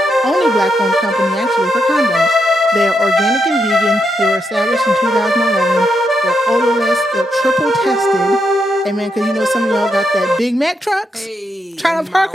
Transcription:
0.08 0.30 C5 medium
0.32 0.40 C5 medium
0.40 0.94 A#4 loud
0.92 1.05 D5 loud
1.07 1.12 D5 medium
1.11 1.34 C5 medium
1.36 1.44 C5 medium
1.44 1.64 A#4 medium
1.64 1.97 C5 medium
1.95 2.15 D5 medium
2.14 2.65 E5 loud
2.66 2.97 E5 medium
2.98 3.19 E5 medium
3.17 3.47 G5 loud
3.49 3.70 F5 medium
3.69 4.02 E5 loud
4.02 4.22 F5 medium
4.21 4.36 E5 loud
4.53 4.74 D5 medium
4.72 5.06 C5 medium
5.05 5.25 A#4 medium
5.24 5.57 D5 medium
5.57 5.77 C5 medium
5.76 6.06 A#4 medium
6.08 6.29 D5 medium
6.27 6.61 C5 medium
6.59 6.78 A#4 medium
6.79 7.12 D5 medium
7.12 7.20 C5 medium
7.31 7.64 C5 medium
7.64 7.84 A#4 medium
7.83 8.82 G4 medium
9.19 9.31 D5 medium
9.33 9.37 D5 medium
9.39 9.71 C5 medium
9.71 9.85 A#4 medium
9.84 9.89 E5 medium
9.91 10.23 D5 medium
10.22 10.39 C5 medium

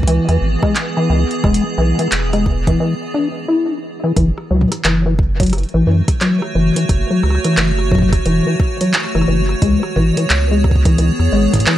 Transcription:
0.00 0.19 C#2 loud
0.00 2.80 E3 medium
0.00 2.80 B3 medium
0.00 2.80 G#4 medium
0.00 kick medium
0.07 0.28 E3 loud
0.07 closed hi-hat medium
0.29 0.38 E2 medium
0.29 0.37 E3 medium
0.29 cross-stick medium
0.29 closed hi-hat soft
0.42 0.57 G#1 medium
0.63 0.75 G#3 medium
0.63 kick loud
0.63 cross-stick medium
0.76 clap loud
0.76 closed hi-hat medium
0.97 1.09 E3 loud
1.10 1.25 C#2 loud
1.10 1.24 E3 medium
1.31 closed hi-hat soft
1.44 1.59 E1 loud
1.44 1.64 G#3 medium
1.44 kick loud
1.44 cross-stick medium
1.54 closed hi-hat medium
1.78 1.93 B1 medium
1.78 1.98 E3 loud
1.99 2.08 E3 medium
1.99 cross-stick soft
1.99 closed hi-hat soft
2.08 cross-stick soft
2.12 2.75 E1 loud
2.12 clap loud
2.12 closed hi-hat medium
2.19 cross-stick soft
2.33 2.45 G#3 medium
2.33 cross-stick medium
2.33 closed hi-hat soft
2.46 kick medium
2.67 2.80 E3 loud
2.67 kick loud
2.67 closed hi-hat soft
2.80 2.94 E3 medium
3.14 3.28 D4 medium
3.48 3.71 E4 loud
3.69 3.78 D4 medium
4.03 4.12 E3 loud
4.16 4.32 F#1 loud
4.16 4.31 E3 medium
4.16 kick loud
4.16 closed hi-hat soft
4.38 cross-stick medium
4.51 4.66 C#2 medium
4.51 4.71 F#3 medium
4.61 mid tom medium
4.72 cross-stick medium
4.72 closed hi-hat medium
4.85 5.65 F#1 medium
4.85 5.05 E3 loud
4.85 clap loud
4.85 closed hi-hat medium
4.95 9.62 A3 medium
5.06 5.14 E3 medium
5.19 kick loud
5.40 5.52 F#3 medium
5.40 11.73 F#4 medium
5.40 kick loud
5.40 closed hi-hat medium
5.43 closed hi-hat soft
5.46 closed hi-hat soft
5.50 cross-stick medium
5.50 closed hi-hat soft
5.53 closed hi-hat medium
5.58 11.78 C#5 medium
5.58 closed hi-hat soft
5.63 closed hi-hat soft
5.69 closed hi-hat soft
5.74 5.83 A1 medium
5.74 5.86 E3 loud
5.87 6.02 F#2 medium
5.87 6.01 E3 medium
6.08 kick loud
6.08 cross-stick medium
6.08 closed hi-hat medium
6.21 6.41 F#3 medium
6.21 clap loud
6.21 closed hi-hat medium
6.42 cross-stick medium
6.55 6.71 F#1 loud
6.55 6.75 E3 loud
6.76 6.85 E3 medium
6.76 closed hi-hat medium
6.89 7.05 F#1 loud
6.89 kick loud
6.89 cross-stick medium
6.89 closed hi-hat medium
7.10 7.23 F#3 medium
7.23 7.39 C#2 medium
7.23 cross-stick medium
7.30 cross-stick medium
7.35 cross-stick medium
7.44 7.57 E3 loud
7.44 cross-stick soft
7.44 closed hi-hat medium
7.46 cross-stick soft
7.53 cross-stick soft
7.57 8.20 F#1 loud
7.57 7.72 E3 medium
7.57 clap loud
7.57 closed hi-hat medium
7.79 cross-stick medium
7.91 8.12 F#3 medium
7.91 kick loud
7.95 kick medium
7.99 kick medium
8.02 kick medium
8.02 kick soft
8.09 kick soft
8.13 kick loud
8.13 cross-stick medium
8.13 closed hi-hat medium
8.26 8.41 E1 medium
8.26 8.46 E3 loud
8.26 closed hi-hat medium
8.47 8.55 E3 medium
8.60 kick loud
8.60 cross-stick medium
8.81 8.93 F#3 medium
8.81 closed hi-hat medium
8.94 cross-stick soft
8.94 clap loud
8.94 closed hi-hat medium
9.04 cross-stick soft
9.15 9.24 F#1 medium
9.15 9.27 E3 loud
9.15 cross-stick medium
9.21 cross-stick medium
9.28 9.55 F#1 medium
9.28 9.42 E3 medium
9.49 cross-stick medium
9.62 9.77 C#2 loud
9.62 9.82 G#3 medium
9.62 kick loud
9.62 closed hi-hat medium
9.79 11.78 B3 medium
9.83 cross-stick medium
9.92 10.11 G#1 medium
9.92 10.16 E3 loud
9.92 11.78 G#4 medium
9.92 mid tom medium
10.17 10.26 E3 medium
10.17 closed hi-hat medium
10.30 11.10 C#2 medium
10.30 cross-stick medium
10.30 clap loud
10.30 closed hi-hat medium
10.51 10.64 G#3 medium
10.64 kick loud
10.64 cross-stick medium
10.71 kick medium
10.76 kick medium
10.85 10.98 E3 loud
10.85 kick loud
10.85 closed hi-hat medium
10.98 11.12 E3 medium
10.98 closed hi-hat medium
11.19 11.29 E2 medium
11.19 cross-stick soft
11.32 11.48 G#1 medium
11.32 11.53 G#3 medium
11.54 kick loud
11.54 closed hi-hat medium
11.55 kick medium
11.57 kick medium
11.59 kick medium
11.59 closed hi-hat medium
11.61 kick medium
11.63 kick soft
11.65 11.78 E3 loud
11.65 kick soft
11.65 clap loud
11.65 closed hi-hat medium

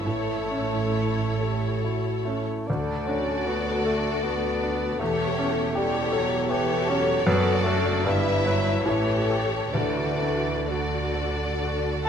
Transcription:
0.00 0.87 E4 soft
0.04 2.47 A1 soft
0.04 2.47 A2 soft
0.04 2.64 A2 soft
0.04 1.79 A3 medium
0.04 2.44 E4 soft
0.04 2.43 A4 soft
0.04 2.44 C#5 soft
0.04 0.85 C#5 soft
0.51 1.22 C#4 soft
0.95 1.65 E4 soft
0.95 1.36 A4 soft
1.39 1.82 G4 soft
1.39 2.09 A4 soft
1.81 2.53 E4 soft
1.81 2.25 F#4 soft
2.25 2.69 A3 medium
2.25 2.68 C#4 soft
2.25 2.69 E4 soft
2.67 4.96 D2 soft
2.67 4.97 D2 soft
2.67 3.09 D4 medium
2.67 4.96 F#4 soft
2.67 4.97 F#4 soft
2.67 4.96 A4 soft
2.67 5.74 A4 soft
2.67 4.97 D5 soft
3.08 3.49 C#4 medium
3.08 3.71 D4 soft
3.47 3.85 B3 medium
3.47 4.09 F#4 soft
3.85 4.25 A3 medium
3.85 4.47 A4 soft
4.23 5.01 B3 medium
4.23 4.85 F#4 soft
4.63 5.01 D4 soft
5.00 7.23 E1 medium
5.00 7.24 E2 medium
5.00 5.76 A3 medium
5.00 7.13 E4 soft
5.00 5.75 G4 soft
5.00 5.74 A4 soft
5.00 5.76 C#5 medium
5.38 5.99 C#4 soft
5.75 6.15 G3 medium
5.75 6.36 G4 soft
5.75 6.50 G4 soft
5.75 7.13 G4 medium
5.75 6.49 A4 soft
5.75 6.49 C#5 medium
6.12 6.52 F#3 medium
6.12 6.73 A4 soft
6.50 6.91 E3 medium
6.50 7.12 G4 medium
6.50 7.27 G4 medium
6.50 7.25 A4 medium
6.50 7.25 C#5 medium
6.89 7.26 F#3 medium
6.89 7.28 C#4 soft
7.27 8.03 F#1 medium
7.27 8.02 F#2 medium
7.27 8.03 F#2 medium
7.27 7.66 B3 loud
7.27 8.05 D4 medium
7.27 8.04 F#4 medium
7.27 8.05 F#4 medium
7.27 8.04 A4 medium
7.27 8.05 D5 medium
7.65 8.07 A3 medium
7.65 8.02 F#4 medium
7.65 8.01 A4 medium
8.04 8.85 G1 medium
8.04 8.85 G2 medium
8.04 8.84 G2 medium
8.04 8.47 G3 medium
8.04 8.86 E4 medium
8.04 8.86 E4 soft
8.04 8.85 B4 medium
8.04 8.86 B4 medium
8.04 8.87 E5 medium
8.46 8.84 F#3 medium
8.46 8.82 E4 soft
8.46 8.83 B4 medium
8.84 9.72 A1 medium
8.84 9.72 A2 medium
8.84 9.40 E3 medium
8.84 9.74 G4 soft
8.84 9.75 G4 soft
8.84 9.71 A4 medium
8.84 9.72 C#5 soft
8.84 9.75 C#5 soft
9.30 9.71 G4 soft
9.30 9.71 A4 soft
9.72 12.09 D2 soft
9.72 12.09 D3 soft
9.72 10.70 E3 medium
9.72 12.09 F#4 soft
9.72 10.68 F#4 soft
9.72 10.66 A4 soft
9.72 12.09 A4 soft
9.72 10.68 D5 soft
10.22 10.97 D4 soft
10.67 12.06 D3 soft
10.67 12.09 F#4 soft
10.67 11.44 F#4 soft
10.67 12.02 A4 soft
10.67 12.03 D5 soft
11.15 11.88 A4 soft
11.63 12.09 F#4 soft
12.04 12.09 A4 soft
12.04 12.09 F#5 soft
12.04 12.09 A5 medium

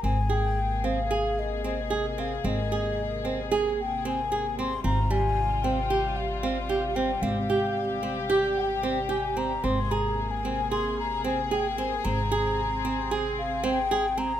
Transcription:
0.03 2.41 G#1 medium
0.03 14.39 C3 soft
0.03 4.81 A#3 soft
0.03 0.18 C4 medium
0.03 4.81 G#4 soft
0.03 0.32 G#5 medium
0.29 0.58 G#4 soft
0.29 0.86 G5 medium
0.84 0.98 C4 soft
0.84 1.41 F5 medium
1.11 1.39 G#4 medium
1.39 1.65 D#5 medium
1.64 1.79 C4 medium
1.64 2.21 D#5 medium
1.90 2.05 G#4 medium
2.18 2.32 C4 medium
2.18 2.48 F5 medium
2.44 4.80 G#1 medium
2.44 2.59 C4 medium
2.44 3.52 D#5 medium
2.72 3.00 G#4 medium
3.25 3.39 C4 medium
3.51 3.80 G#4 medium
3.81 4.04 G5 medium
4.05 4.19 C4 medium
4.05 4.56 G#5 medium
4.32 4.46 G#4 medium
4.59 4.73 C4 medium
4.59 4.83 C6 medium
4.84 7.18 G#1 medium
4.84 9.61 G3 soft
4.84 4.98 C4 medium
4.84 7.21 F4 medium
4.84 5.13 A#5 medium
5.10 5.39 G3 medium
5.10 5.65 G#5 medium
5.64 5.78 C4 medium
5.64 6.18 G5 medium
5.90 6.18 G4 medium
6.17 6.41 F5 medium
6.42 6.57 C4 medium
6.42 6.97 F5 medium
6.69 6.84 G4 medium
6.95 7.10 C4 medium
6.95 7.23 G5 medium
7.22 9.60 G#1 medium
7.22 7.37 C4 medium
7.22 9.62 G4 medium
7.22 8.28 F5 medium
7.50 7.78 G4 medium
8.03 8.17 C4 medium
8.30 8.58 G4 medium
8.57 9.12 G5 medium
8.83 8.98 C4 medium
9.09 9.24 G4 medium
9.09 9.39 G#5 medium
9.37 9.51 C4 medium
9.37 9.66 A#5 medium
9.64 12.01 G#1 medium
9.64 12.03 A#3 soft
9.64 9.78 C4 medium
9.64 14.39 G#4 medium
9.64 9.93 C6 medium
9.91 10.20 G#4 medium
9.91 10.32 A#5 medium
10.31 10.71 G#5 medium
10.45 10.59 C4 medium
10.71 11.00 G#4 medium
10.71 10.97 C6 medium
11.00 11.24 A#5 medium
11.24 11.39 C4 medium
11.24 11.54 G#5 medium
11.51 11.66 G#4 medium
11.51 11.79 G5 medium
11.78 11.93 C4 medium
11.78 12.06 G#5 medium
12.04 14.39 G#1 medium
12.04 12.19 C4 medium
12.04 14.39 C4 medium
12.04 13.11 A#5 medium
12.32 12.60 G#4 medium
12.85 12.99 C4 medium
13.11 13.40 G#4 medium
13.39 13.66 F5 medium
13.64 13.78 C4 medium
13.64 14.20 G5 medium
13.91 14.05 G#4 medium
14.18 14.32 C4 medium
14.18 14.39 A#5 medium

